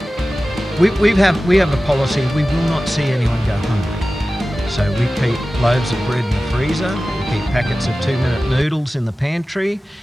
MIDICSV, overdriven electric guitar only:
0, 0, Header, 1, 3, 480
1, 0, Start_track
1, 0, Key_signature, -2, "minor"
1, 0, Tempo, 382897
1, 1198, Time_signature, 4, 2, 24, 8
1, 10829, End_track
2, 0, Start_track
2, 0, Title_t, "Overdriven electric guitar"
2, 0, Program_c, 0, 29
2, 227, Note_on_c, 0, 50, 98
2, 233, Note_on_c, 0, 57, 104
2, 244, Note_on_c, 0, 62, 102
2, 449, Note_off_c, 0, 50, 0
2, 458, Note_on_c, 0, 43, 92
2, 464, Note_on_c, 0, 50, 95
2, 468, Note_off_c, 0, 57, 0
2, 473, Note_off_c, 0, 62, 0
2, 473, Note_on_c, 0, 55, 97
2, 690, Note_off_c, 0, 43, 0
2, 695, Note_off_c, 0, 50, 0
2, 695, Note_on_c, 0, 44, 91
2, 700, Note_on_c, 0, 51, 101
2, 705, Note_off_c, 0, 55, 0
2, 710, Note_on_c, 0, 56, 106
2, 1178, Note_off_c, 0, 44, 0
2, 1182, Note_off_c, 0, 51, 0
2, 1183, Note_on_c, 0, 43, 100
2, 1187, Note_off_c, 0, 56, 0
2, 1191, Note_on_c, 0, 50, 109
2, 1199, Note_on_c, 0, 55, 115
2, 1423, Note_off_c, 0, 43, 0
2, 1427, Note_off_c, 0, 50, 0
2, 1432, Note_off_c, 0, 55, 0
2, 1443, Note_on_c, 0, 44, 86
2, 1453, Note_on_c, 0, 51, 89
2, 1455, Note_on_c, 0, 56, 94
2, 1674, Note_off_c, 0, 44, 0
2, 1679, Note_off_c, 0, 51, 0
2, 1680, Note_off_c, 0, 56, 0
2, 1686, Note_on_c, 0, 43, 65
2, 1694, Note_on_c, 0, 50, 77
2, 1875, Note_off_c, 0, 43, 0
2, 1878, Note_off_c, 0, 50, 0
2, 1921, Note_on_c, 0, 43, 88
2, 1937, Note_on_c, 0, 50, 86
2, 1940, Note_on_c, 0, 55, 96
2, 2147, Note_off_c, 0, 43, 0
2, 2156, Note_off_c, 0, 50, 0
2, 2162, Note_off_c, 0, 55, 0
2, 2162, Note_on_c, 0, 43, 67
2, 2171, Note_on_c, 0, 50, 68
2, 2353, Note_off_c, 0, 43, 0
2, 2357, Note_off_c, 0, 50, 0
2, 2394, Note_on_c, 0, 48, 81
2, 2404, Note_on_c, 0, 55, 94
2, 2415, Note_on_c, 0, 60, 108
2, 2630, Note_off_c, 0, 48, 0
2, 2635, Note_off_c, 0, 55, 0
2, 2636, Note_on_c, 0, 49, 88
2, 2640, Note_off_c, 0, 60, 0
2, 2643, Note_on_c, 0, 56, 100
2, 2653, Note_on_c, 0, 61, 100
2, 2871, Note_off_c, 0, 49, 0
2, 2874, Note_off_c, 0, 56, 0
2, 2879, Note_off_c, 0, 61, 0
2, 2891, Note_on_c, 0, 43, 69
2, 2892, Note_on_c, 0, 50, 73
2, 3077, Note_off_c, 0, 43, 0
2, 3078, Note_off_c, 0, 50, 0
2, 3125, Note_on_c, 0, 43, 95
2, 3136, Note_on_c, 0, 50, 98
2, 3140, Note_on_c, 0, 55, 111
2, 3593, Note_off_c, 0, 43, 0
2, 3598, Note_on_c, 0, 44, 95
2, 3601, Note_off_c, 0, 50, 0
2, 3603, Note_off_c, 0, 55, 0
2, 3608, Note_on_c, 0, 51, 99
2, 3613, Note_on_c, 0, 56, 109
2, 3832, Note_off_c, 0, 44, 0
2, 3837, Note_off_c, 0, 51, 0
2, 3839, Note_off_c, 0, 56, 0
2, 4077, Note_on_c, 0, 50, 104
2, 4093, Note_on_c, 0, 57, 90
2, 4095, Note_on_c, 0, 62, 106
2, 4294, Note_off_c, 0, 50, 0
2, 4302, Note_on_c, 0, 43, 84
2, 4309, Note_on_c, 0, 50, 87
2, 4315, Note_off_c, 0, 57, 0
2, 4320, Note_off_c, 0, 62, 0
2, 4320, Note_on_c, 0, 55, 101
2, 4530, Note_off_c, 0, 43, 0
2, 4535, Note_on_c, 0, 44, 100
2, 4537, Note_off_c, 0, 50, 0
2, 4542, Note_on_c, 0, 51, 94
2, 4549, Note_off_c, 0, 55, 0
2, 4554, Note_on_c, 0, 56, 108
2, 5011, Note_off_c, 0, 44, 0
2, 5016, Note_on_c, 0, 43, 102
2, 5019, Note_off_c, 0, 51, 0
2, 5024, Note_off_c, 0, 56, 0
2, 5024, Note_on_c, 0, 50, 104
2, 5029, Note_on_c, 0, 55, 108
2, 5258, Note_off_c, 0, 43, 0
2, 5263, Note_on_c, 0, 44, 93
2, 5265, Note_off_c, 0, 50, 0
2, 5267, Note_off_c, 0, 55, 0
2, 5271, Note_on_c, 0, 51, 95
2, 5276, Note_on_c, 0, 56, 97
2, 5504, Note_off_c, 0, 44, 0
2, 5507, Note_off_c, 0, 51, 0
2, 5511, Note_off_c, 0, 56, 0
2, 5512, Note_on_c, 0, 50, 74
2, 5513, Note_on_c, 0, 43, 67
2, 5708, Note_off_c, 0, 43, 0
2, 5708, Note_off_c, 0, 50, 0
2, 5739, Note_on_c, 0, 43, 82
2, 5744, Note_on_c, 0, 50, 89
2, 5755, Note_on_c, 0, 55, 95
2, 5953, Note_off_c, 0, 43, 0
2, 5960, Note_off_c, 0, 50, 0
2, 5968, Note_on_c, 0, 43, 65
2, 5976, Note_on_c, 0, 50, 78
2, 5990, Note_off_c, 0, 55, 0
2, 6176, Note_off_c, 0, 43, 0
2, 6179, Note_off_c, 0, 50, 0
2, 6209, Note_on_c, 0, 48, 95
2, 6217, Note_on_c, 0, 55, 105
2, 6225, Note_on_c, 0, 60, 100
2, 6441, Note_off_c, 0, 48, 0
2, 6446, Note_on_c, 0, 49, 99
2, 6456, Note_off_c, 0, 55, 0
2, 6461, Note_on_c, 0, 56, 103
2, 6462, Note_off_c, 0, 60, 0
2, 6467, Note_on_c, 0, 61, 97
2, 6695, Note_off_c, 0, 49, 0
2, 6703, Note_off_c, 0, 56, 0
2, 6706, Note_off_c, 0, 61, 0
2, 6711, Note_on_c, 0, 43, 64
2, 6713, Note_on_c, 0, 50, 71
2, 6907, Note_off_c, 0, 43, 0
2, 6908, Note_off_c, 0, 50, 0
2, 6949, Note_on_c, 0, 43, 114
2, 6955, Note_on_c, 0, 50, 110
2, 6964, Note_on_c, 0, 55, 115
2, 7426, Note_off_c, 0, 43, 0
2, 7429, Note_off_c, 0, 50, 0
2, 7433, Note_off_c, 0, 55, 0
2, 7435, Note_on_c, 0, 44, 95
2, 7440, Note_on_c, 0, 51, 106
2, 7451, Note_on_c, 0, 56, 101
2, 7669, Note_off_c, 0, 44, 0
2, 7672, Note_off_c, 0, 51, 0
2, 7677, Note_off_c, 0, 56, 0
2, 7922, Note_on_c, 0, 50, 100
2, 7928, Note_on_c, 0, 57, 101
2, 7935, Note_on_c, 0, 62, 101
2, 8152, Note_off_c, 0, 50, 0
2, 8155, Note_off_c, 0, 57, 0
2, 8159, Note_off_c, 0, 62, 0
2, 8169, Note_on_c, 0, 43, 94
2, 8176, Note_on_c, 0, 50, 97
2, 8184, Note_on_c, 0, 55, 112
2, 8388, Note_off_c, 0, 43, 0
2, 8393, Note_on_c, 0, 44, 96
2, 8399, Note_off_c, 0, 50, 0
2, 8403, Note_off_c, 0, 55, 0
2, 8405, Note_on_c, 0, 51, 95
2, 8412, Note_on_c, 0, 56, 105
2, 8867, Note_off_c, 0, 44, 0
2, 8871, Note_off_c, 0, 51, 0
2, 8874, Note_on_c, 0, 43, 112
2, 8876, Note_off_c, 0, 56, 0
2, 8876, Note_on_c, 0, 50, 117
2, 8884, Note_on_c, 0, 55, 121
2, 9108, Note_off_c, 0, 43, 0
2, 9109, Note_off_c, 0, 50, 0
2, 9113, Note_off_c, 0, 55, 0
2, 9116, Note_on_c, 0, 44, 98
2, 9128, Note_on_c, 0, 51, 103
2, 9130, Note_on_c, 0, 56, 102
2, 9348, Note_off_c, 0, 44, 0
2, 9354, Note_off_c, 0, 51, 0
2, 9355, Note_off_c, 0, 56, 0
2, 9365, Note_on_c, 0, 43, 67
2, 9372, Note_on_c, 0, 50, 79
2, 9552, Note_off_c, 0, 43, 0
2, 9556, Note_off_c, 0, 50, 0
2, 9602, Note_on_c, 0, 43, 86
2, 9612, Note_on_c, 0, 50, 91
2, 9622, Note_on_c, 0, 55, 101
2, 9831, Note_off_c, 0, 43, 0
2, 9833, Note_off_c, 0, 50, 0
2, 9838, Note_on_c, 0, 53, 100
2, 9842, Note_off_c, 0, 55, 0
2, 9849, Note_on_c, 0, 60, 101
2, 9850, Note_on_c, 0, 65, 112
2, 10549, Note_off_c, 0, 53, 0
2, 10555, Note_off_c, 0, 60, 0
2, 10555, Note_off_c, 0, 65, 0
2, 10555, Note_on_c, 0, 43, 90
2, 10560, Note_on_c, 0, 50, 102
2, 10569, Note_on_c, 0, 55, 104
2, 10769, Note_off_c, 0, 43, 0
2, 10779, Note_off_c, 0, 50, 0
2, 10783, Note_off_c, 0, 55, 0
2, 10784, Note_on_c, 0, 43, 93
2, 10829, Note_off_c, 0, 43, 0
2, 10829, End_track
3, 0, Start_track
3, 0, Title_t, "Muted overdriven electric guitar strokes"
3, 3847, Note_on_c, 9, 29, 55
3, 3973, Note_off_c, 9, 29, 0
3, 7679, Note_on_c, 9, 29, 56
3, 7804, Note_off_c, 9, 29, 0
3, 10829, End_track
0, 0, End_of_file